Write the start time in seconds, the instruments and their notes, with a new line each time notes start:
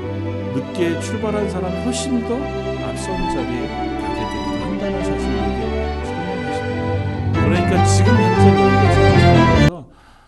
Already playing: violin section D4
0.03 timpani G2, double bass section G2, viola section G3 B3, cello section E4, violin section B4
0.42 cello section D4
0.63 violin section E5
0.81 cello section B4
1.01 violin section D5
1.20 double bass section E2, violin section E4 G4 C5, cello section A4
1.42 violin section B4
1.60 cello section G4, violin section E5
2.39 double bass section C2, viola section G3 C4, violin section E5
2.79 cello section E4
3.00 violin section A5
3.39 violin section G5
3.57 viola section A3 D4, violin section D4 F#4 F#5
3.99 violin section A5
4.18 violin section B5
4.40 cello section D4
4.60 violin section C5
4.79 double bass section B1, viola section G3 D4, violin section D4 G4 D5, cello section G4
4.99 violin section E5
5.19 double bass section C2, viola section G3 C4, violin section E4 G4 F#5
5.40 violin section G5
5.61 double bass section D2, viola section D3 A3, violin section D4 A4 E5, cello section F#4
5.83 violin section F#5
6.04 double bass section G2, timpani G2, viola section D3 B3, violin section D4 G4 G5, cello section B4
6.13 timpani G2
6.22 timpani G2
6.30 timpani G2
6.38 timpani G2
6.47 timpani G2, violin section D4
6.55 timpani G2
6.63 timpani G2
6.70 timpani G2, violin section E4
6.78 timpani G2
6.86 timpani G2
6.92 timpani G2, violin section D4
7.02 timpani G2
7.10 timpani G2
7.15 violin section F#4
7.19 timpani G2
7.26 timpani G2
7.34 double bass section E1, cello section E2, timpani C3, french horn section E3, violin section E4 E5, viola section E4, clarinet E4, oboe A4, flute E5
7.54 double bass section F1, cello section F2, french horn section F3, clarinet F4, violin section F4 F5, viola section F4, flute F5
7.75 double bass section G1, cello section G2, french horn section G3, oboe G4, violin section G4 G5, viola section G4, clarinet G4, flute G5
8.05 cello section B2, french horn section B3, violin section B4 B5, viola section B4, clarinet B4, flute B5
8.15 double bass section A1, cello section A2, french horn section A3, oboe E4, viola section A4, violin section A4 A5, clarinet A4, flute A5
8.34 double bass section G1, cello section G2, french horn section G3, violin section G4 G5, viola section G4, clarinet G4, flute G5
8.55 double bass section G1, cello section G2, french horn section G3, violin section G4 G5, oboe G4, viola section G4, clarinet G4, flute G5
8.84 cello section F2, french horn section F3, violin section F4 F5, viola section F4, clarinet F4, flute F5
8.94 double bass section G1, cello section G2, french horn section G3, violin section G4 G5, viola section G4, clarinet G4, flute G5
9.13 double bass section F1, cello section F2, french horn section F3, violin section F4 F5, viola section F4, clarinet F4, flute F5
9.33 double bass section E1, cello section E2, french horn section E3, violin section E4 E5, viola section E4, clarinet E4, oboe G4, flute E5
9.54 cello section D2, double bass section D2, french horn section D3, viola section D4, clarinet D4, violin section D4 D5, flute D5